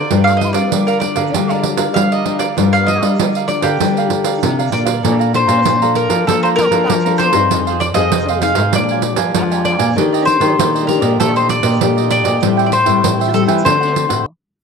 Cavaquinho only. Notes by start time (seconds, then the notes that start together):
0.12 G4 A#4 D5 F5
0.27 A#4 D5 F5
0.41 muted cavaquinho stroke
0.55 A#4 D5 F5
0.73 G4 A#4 D5 F5
0.88 A#4 D5 F5
1.02 muted cavaquinho stroke
1.16 A#4 D5 F5
1.34 G4 A#4 D5 F5
1.49 A#4 D5 F5
1.78 A#4 D5 F5
2.12 A#4 D5 F5
2.25 G4 A#4 D5 F5
2.39 A#4 D5 F5
2.57 G4 A#4 D5 F5
2.73 A#4 D5 F5
2.88 muted cavaquinho stroke
3.02 A#4 D5 F5
3.19 G4 A#4 D5 F5
3.36 A#4 D5 F5
3.50 muted cavaquinho stroke
3.63 A#4 D5 F5
3.81 G4 A#4 D5 F5
3.98 A#4 D5 F5
4.25 A#4 D5 F5
4.59 A#4 D5 F5
4.72 G4 A#4 D5 F5
4.85 A#4 D5 F5
5.03 A4 D5 F5 A#5
5.19 D5 F5 A#5
5.33 muted cavaquinho stroke
5.47 D5 F5 A#5
5.65 A4 D5 F5 A#5
5.82 D5 F5 A#5
6.09 D5 F5 A#5
6.28 A4 D5 F5 A#5
6.43 D5 F5 A#5
6.71 D5 F5 A#5
7.05 D5 F5 A#5
7.19 A4 D5 F5 A#5
7.33 D5 F5 A#5
7.52 D#4 G#4 C5 F5
7.67 G#4 C5 F5
7.81 muted cavaquinho stroke
7.94 G#4 C5 F5
8.12 D#4 G#4 C5 F5
8.29 G#4 C5 F5
8.56 G#4 C5 F5
8.74 A#4 F5 G#5
8.91 A#4 F5 G#5
9.04 muted cavaquinho stroke
9.17 A#4 F5 G#5
9.51 A#4 F5 G#5
9.64 D4 A#4 F5 G#5
9.79 A#4 F5 G#5
9.96 D4 G4 D5 D#5
10.13 G4 D5 D#5
10.40 G4 D5 D#5
10.57 D4 G4 D5 D#5
10.74 G4 D5 D#5
11.02 G4 D5 D#5
11.20 D4 G4 D5 D#5
11.36 G4 D5 D#5
11.63 G4 D5 D#5
11.96 G4 D5 D#5
12.10 D4 G4 D5 D#5
12.24 G4 D5 D#5
12.42 A4 C5 E5 G5
12.57 C5 E5 G5
12.71 muted cavaquinho stroke
12.84 C5 E5 G5
13.02 A4 C5 E5 G5
13.20 C5 E5 G5
13.47 C5 E5 G5
13.66 A4 C5 F#5
13.80 A4 C5 F#5
13.95 muted cavaquinho stroke
14.09 A4 C5 F#5